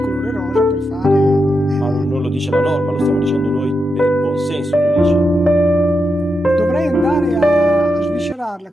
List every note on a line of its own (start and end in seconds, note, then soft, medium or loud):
0.00 1.00 D2 soft
0.00 1.00 A2 soft
0.00 0.94 C4 medium
0.00 0.94 D4 soft
0.00 0.95 E4 medium
0.00 0.57 B4 medium
0.55 0.66 A4 medium
1.03 4.94 G2 soft
1.03 4.94 D3 soft
1.03 2.91 B3 medium
1.03 2.91 D4 medium
1.03 1.99 G4 medium
1.03 2.92 G4 medium
2.53 3.96 B4 medium
2.99 4.87 B3 medium
2.99 4.87 D4 soft
2.99 4.88 G4 medium
3.99 4.69 B4 medium
4.73 5.43 D5 medium
4.96 8.32 F2 soft
4.96 8.32 F3 medium
4.96 6.84 D4 medium
4.96 6.84 E4 medium
4.96 6.85 F4 medium
5.46 6.48 D5 medium
6.45 7.46 C5 medium
6.94 8.32 D4 medium
6.94 8.32 E4 medium
6.94 8.32 F4 medium
7.42 8.32 D5 medium